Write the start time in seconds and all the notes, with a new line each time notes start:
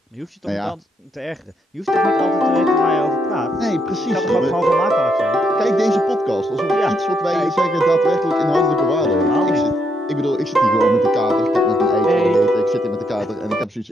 1.88 G4
1.93 G4 A4
2.05 E4
2.19 D4
2.41 C4
2.56 E4
2.67 F#4
2.77 G4
4.10 A4
4.29 B4
4.62 B4 C5
4.66 C5
4.72 D5
4.90 E5
5.19 D5
5.34 G4
5.42 G4
5.50 G4
5.55 G4
5.64 G4
5.73 G4
5.80 G4
5.87 G4
5.94 G4
6.58 D5
6.70 G4
7.57 C5
7.80 B4
8.05 G4
8.30 E4
8.54 F#4
8.78 E4
9.04 D4
9.12 D4
9.21 D4
9.26 D4
9.35 D4
9.41 D4
9.49 D4
10.55 C5
10.81 B4
11.05 G4
11.30 E4
11.55 F#4
11.80 G4
12.04 B4
12.11 B4
12.19 B4
12.25 B4
12.34 B4
12.42 B4
12.48 B4
13.51 D5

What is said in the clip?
Je hoeft je toch Nou ja. niet altijd te ergeren. Je hoeft toch niet altijd te weten waar je over praat. Nee, Het precies. kan toch ook Je- gewoon vermakelijk zijn? Kijk deze podcast, alsof Ja. iets wat wij Kijk. hier zeggen daadwerkelijk inhoudelijke waarde Helemaal heeft. Ik, niet. zit, ik bedoel, ik zit hier gewoon met de kater. Ik heb net een eitje Hey. gegeten. Ik zit hier met de kater en ik heb zoiets.